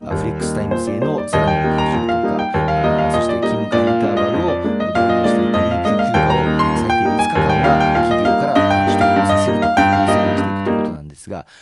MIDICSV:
0, 0, Header, 1, 2, 480
1, 0, Start_track
1, 0, Key_signature, -3, "major"
1, 0, Tempo, 604230
1, 79, Time_signature, 2, 2, 24, 8
1, 8706, End_track
2, 0, Start_track
2, 0, Title_t, "Upright piano"
2, 0, Program_c, 0, 0
2, 0, Note_on_c, 0, 75, 72
2, 84, Note_on_c, 0, 39, 64
2, 103, Note_on_c, 0, 55, 46
2, 231, Note_off_c, 0, 55, 0
2, 262, Control_c, 0, 64, 127
2, 289, Note_off_c, 0, 39, 0
2, 323, Note_on_c, 0, 55, 42
2, 327, Note_on_c, 0, 58, 41
2, 333, Note_on_c, 0, 63, 44
2, 457, Note_off_c, 0, 55, 0
2, 459, Note_off_c, 0, 58, 0
2, 464, Note_off_c, 0, 63, 0
2, 564, Note_off_c, 0, 75, 0
2, 566, Note_on_c, 0, 72, 69
2, 567, Note_on_c, 0, 46, 59
2, 571, Control_c, 0, 64, 0
2, 687, Note_off_c, 0, 72, 0
2, 691, Note_on_c, 0, 74, 53
2, 773, Note_off_c, 0, 46, 0
2, 807, Note_on_c, 0, 72, 66
2, 808, Note_on_c, 0, 55, 39
2, 808, Note_on_c, 0, 58, 33
2, 810, Note_off_c, 0, 74, 0
2, 812, Note_on_c, 0, 63, 42
2, 928, Note_off_c, 0, 72, 0
2, 937, Note_on_c, 0, 74, 68
2, 940, Note_off_c, 0, 55, 0
2, 941, Note_off_c, 0, 58, 0
2, 944, Note_off_c, 0, 63, 0
2, 1053, Note_off_c, 0, 74, 0
2, 1054, Note_on_c, 0, 75, 94
2, 1058, Note_on_c, 0, 39, 90
2, 1069, Note_on_c, 0, 55, 58
2, 1172, Note_off_c, 0, 75, 0
2, 1172, Note_on_c, 0, 79, 93
2, 1196, Note_off_c, 0, 55, 0
2, 1220, Control_c, 0, 64, 127
2, 1259, Note_off_c, 0, 39, 0
2, 1303, Note_on_c, 0, 55, 50
2, 1306, Note_on_c, 0, 58, 54
2, 1310, Note_on_c, 0, 63, 54
2, 1411, Note_off_c, 0, 79, 0
2, 1417, Note_on_c, 0, 82, 96
2, 1432, Note_off_c, 0, 55, 0
2, 1433, Note_off_c, 0, 58, 0
2, 1436, Note_off_c, 0, 63, 0
2, 1535, Note_on_c, 0, 46, 76
2, 1540, Control_c, 0, 64, 0
2, 1653, Note_off_c, 0, 82, 0
2, 1658, Note_on_c, 0, 77, 91
2, 1737, Note_off_c, 0, 46, 0
2, 1774, Note_on_c, 0, 55, 54
2, 1779, Note_on_c, 0, 58, 56
2, 1787, Note_on_c, 0, 63, 60
2, 1894, Note_off_c, 0, 77, 0
2, 1897, Note_on_c, 0, 79, 80
2, 1905, Note_off_c, 0, 55, 0
2, 1908, Note_off_c, 0, 58, 0
2, 1914, Note_off_c, 0, 63, 0
2, 2018, Note_on_c, 0, 39, 88
2, 2032, Note_on_c, 0, 55, 52
2, 2129, Note_on_c, 0, 77, 88
2, 2133, Note_off_c, 0, 79, 0
2, 2158, Note_off_c, 0, 55, 0
2, 2173, Control_c, 0, 64, 127
2, 2219, Note_off_c, 0, 39, 0
2, 2249, Note_off_c, 0, 77, 0
2, 2254, Note_on_c, 0, 55, 53
2, 2254, Note_on_c, 0, 75, 85
2, 2258, Note_on_c, 0, 58, 56
2, 2259, Note_on_c, 0, 63, 66
2, 2371, Note_on_c, 0, 77, 85
2, 2372, Note_off_c, 0, 75, 0
2, 2385, Note_off_c, 0, 55, 0
2, 2388, Note_off_c, 0, 58, 0
2, 2389, Note_off_c, 0, 63, 0
2, 2490, Note_on_c, 0, 75, 94
2, 2491, Note_off_c, 0, 77, 0
2, 2494, Note_on_c, 0, 46, 77
2, 2498, Control_c, 0, 64, 0
2, 2611, Note_off_c, 0, 75, 0
2, 2614, Note_on_c, 0, 74, 83
2, 2697, Note_off_c, 0, 46, 0
2, 2721, Note_on_c, 0, 75, 89
2, 2726, Note_on_c, 0, 55, 57
2, 2728, Note_on_c, 0, 58, 53
2, 2732, Note_on_c, 0, 63, 54
2, 2733, Note_off_c, 0, 74, 0
2, 2860, Note_off_c, 0, 55, 0
2, 2861, Note_off_c, 0, 58, 0
2, 2864, Note_off_c, 0, 63, 0
2, 2957, Note_on_c, 0, 74, 107
2, 2962, Note_on_c, 0, 46, 92
2, 2967, Note_off_c, 0, 75, 0
2, 2977, Note_on_c, 0, 62, 67
2, 3075, Note_on_c, 0, 77, 88
2, 3084, Note_off_c, 0, 74, 0
2, 3108, Note_off_c, 0, 62, 0
2, 3147, Control_c, 0, 64, 127
2, 3170, Note_off_c, 0, 46, 0
2, 3198, Note_on_c, 0, 56, 50
2, 3201, Note_on_c, 0, 58, 54
2, 3206, Note_on_c, 0, 62, 60
2, 3310, Note_on_c, 0, 75, 94
2, 3323, Note_off_c, 0, 77, 0
2, 3334, Note_off_c, 0, 56, 0
2, 3336, Note_off_c, 0, 58, 0
2, 3339, Note_off_c, 0, 62, 0
2, 3447, Note_on_c, 0, 41, 74
2, 3461, Control_c, 0, 64, 0
2, 3559, Note_on_c, 0, 74, 84
2, 3560, Note_off_c, 0, 75, 0
2, 3652, Note_off_c, 0, 41, 0
2, 3687, Note_on_c, 0, 56, 54
2, 3693, Note_on_c, 0, 58, 54
2, 3694, Note_on_c, 0, 62, 58
2, 3804, Note_off_c, 0, 74, 0
2, 3813, Note_on_c, 0, 75, 86
2, 3819, Note_off_c, 0, 56, 0
2, 3823, Note_off_c, 0, 58, 0
2, 3824, Note_off_c, 0, 62, 0
2, 3931, Note_off_c, 0, 75, 0
2, 3934, Note_on_c, 0, 77, 106
2, 3939, Note_on_c, 0, 46, 89
2, 3954, Note_on_c, 0, 62, 61
2, 4045, Note_on_c, 0, 75, 89
2, 4051, Note_off_c, 0, 77, 0
2, 4067, Control_c, 0, 64, 127
2, 4079, Note_off_c, 0, 62, 0
2, 4138, Note_off_c, 0, 46, 0
2, 4163, Note_on_c, 0, 74, 92
2, 4167, Note_off_c, 0, 75, 0
2, 4169, Note_on_c, 0, 56, 63
2, 4174, Note_on_c, 0, 58, 52
2, 4174, Note_on_c, 0, 62, 62
2, 4301, Note_off_c, 0, 56, 0
2, 4304, Note_off_c, 0, 58, 0
2, 4304, Note_off_c, 0, 62, 0
2, 4399, Note_on_c, 0, 75, 101
2, 4405, Note_off_c, 0, 74, 0
2, 4408, Note_on_c, 0, 41, 77
2, 4419, Control_c, 0, 64, 0
2, 4523, Note_off_c, 0, 75, 0
2, 4538, Note_on_c, 0, 77, 78
2, 4612, Note_off_c, 0, 41, 0
2, 4646, Note_on_c, 0, 75, 89
2, 4652, Note_on_c, 0, 56, 54
2, 4653, Note_off_c, 0, 77, 0
2, 4657, Note_on_c, 0, 58, 55
2, 4660, Note_on_c, 0, 62, 52
2, 4758, Note_on_c, 0, 77, 93
2, 4766, Note_off_c, 0, 75, 0
2, 4782, Note_off_c, 0, 56, 0
2, 4786, Note_off_c, 0, 58, 0
2, 4788, Note_off_c, 0, 62, 0
2, 4877, Note_on_c, 0, 79, 102
2, 4882, Note_off_c, 0, 77, 0
2, 4882, Note_on_c, 0, 39, 96
2, 4896, Note_on_c, 0, 55, 67
2, 5001, Note_off_c, 0, 79, 0
2, 5004, Note_on_c, 0, 82, 100
2, 5025, Note_off_c, 0, 55, 0
2, 5037, Control_c, 0, 64, 127
2, 5087, Note_off_c, 0, 39, 0
2, 5124, Note_on_c, 0, 55, 60
2, 5124, Note_on_c, 0, 58, 61
2, 5130, Note_on_c, 0, 63, 64
2, 5236, Note_on_c, 0, 84, 114
2, 5244, Note_off_c, 0, 82, 0
2, 5256, Note_off_c, 0, 55, 0
2, 5256, Note_off_c, 0, 58, 0
2, 5260, Note_off_c, 0, 63, 0
2, 5365, Note_on_c, 0, 46, 78
2, 5373, Control_c, 0, 64, 0
2, 5478, Note_on_c, 0, 79, 107
2, 5480, Note_off_c, 0, 84, 0
2, 5568, Note_off_c, 0, 46, 0
2, 5599, Note_on_c, 0, 55, 55
2, 5602, Note_on_c, 0, 58, 57
2, 5605, Note_on_c, 0, 63, 68
2, 5711, Note_on_c, 0, 80, 102
2, 5721, Note_off_c, 0, 79, 0
2, 5732, Note_off_c, 0, 55, 0
2, 5734, Note_off_c, 0, 58, 0
2, 5737, Note_off_c, 0, 63, 0
2, 5842, Note_on_c, 0, 39, 100
2, 5859, Note_on_c, 0, 55, 62
2, 5953, Note_on_c, 0, 79, 100
2, 5956, Note_off_c, 0, 80, 0
2, 5986, Note_off_c, 0, 55, 0
2, 5992, Control_c, 0, 64, 127
2, 6046, Note_off_c, 0, 39, 0
2, 6070, Note_on_c, 0, 77, 105
2, 6078, Note_off_c, 0, 79, 0
2, 6080, Note_on_c, 0, 55, 65
2, 6082, Note_on_c, 0, 63, 67
2, 6083, Note_on_c, 0, 58, 60
2, 6196, Note_off_c, 0, 77, 0
2, 6199, Note_on_c, 0, 79, 103
2, 6212, Note_off_c, 0, 55, 0
2, 6214, Note_off_c, 0, 63, 0
2, 6215, Note_off_c, 0, 58, 0
2, 6315, Note_on_c, 0, 77, 94
2, 6319, Note_on_c, 0, 46, 83
2, 6320, Note_off_c, 0, 79, 0
2, 6331, Control_c, 0, 64, 0
2, 6438, Note_off_c, 0, 77, 0
2, 6441, Note_on_c, 0, 75, 101
2, 6524, Note_off_c, 0, 46, 0
2, 6553, Note_on_c, 0, 77, 104
2, 6558, Note_on_c, 0, 55, 59
2, 6561, Note_off_c, 0, 75, 0
2, 6562, Note_on_c, 0, 58, 60
2, 6566, Note_on_c, 0, 63, 60
2, 6691, Note_off_c, 0, 55, 0
2, 6693, Note_off_c, 0, 58, 0
2, 6697, Note_off_c, 0, 63, 0
2, 6795, Note_on_c, 0, 75, 111
2, 6796, Note_off_c, 0, 77, 0
2, 6798, Note_on_c, 0, 43, 111
2, 6915, Note_on_c, 0, 79, 105
2, 6917, Note_off_c, 0, 75, 0
2, 6975, Control_c, 0, 64, 127
2, 7002, Note_off_c, 0, 43, 0
2, 7045, Note_on_c, 0, 55, 62
2, 7049, Note_on_c, 0, 58, 60
2, 7051, Note_on_c, 0, 63, 64
2, 7156, Note_off_c, 0, 79, 0
2, 7157, Note_on_c, 0, 77, 116
2, 7175, Note_off_c, 0, 55, 0
2, 7177, Note_off_c, 0, 58, 0
2, 7179, Note_off_c, 0, 63, 0
2, 7277, Note_on_c, 0, 43, 96
2, 7288, Control_c, 0, 64, 0
2, 7383, Note_on_c, 0, 75, 111
2, 7397, Note_off_c, 0, 77, 0
2, 7481, Note_off_c, 0, 43, 0
2, 7527, Note_on_c, 0, 55, 57
2, 7529, Note_on_c, 0, 63, 72
2, 7530, Note_on_c, 0, 58, 64
2, 7630, Note_off_c, 0, 75, 0
2, 7644, Note_on_c, 0, 77, 104
2, 7656, Note_off_c, 0, 55, 0
2, 7658, Note_off_c, 0, 58, 0
2, 7658, Note_off_c, 0, 63, 0
2, 7760, Note_on_c, 0, 79, 127
2, 7761, Note_off_c, 0, 77, 0
2, 7767, Note_on_c, 0, 43, 111
2, 7879, Note_off_c, 0, 79, 0
2, 7885, Note_on_c, 0, 77, 102
2, 7900, Control_c, 0, 64, 127
2, 7967, Note_off_c, 0, 43, 0
2, 8001, Note_off_c, 0, 77, 0
2, 8005, Note_on_c, 0, 58, 60
2, 8006, Note_on_c, 0, 75, 99
2, 8007, Note_on_c, 0, 55, 61
2, 8012, Note_on_c, 0, 63, 75
2, 8135, Note_off_c, 0, 58, 0
2, 8136, Note_off_c, 0, 55, 0
2, 8139, Note_off_c, 0, 63, 0
2, 8241, Note_off_c, 0, 75, 0
2, 8242, Note_on_c, 0, 43, 86
2, 8243, Control_c, 0, 64, 0
2, 8444, Note_off_c, 0, 43, 0
2, 8471, Note_on_c, 0, 55, 64
2, 8473, Note_on_c, 0, 58, 72
2, 8476, Note_on_c, 0, 63, 70
2, 8604, Note_off_c, 0, 55, 0
2, 8606, Note_off_c, 0, 58, 0
2, 8608, Note_off_c, 0, 63, 0
2, 8706, End_track
0, 0, End_of_file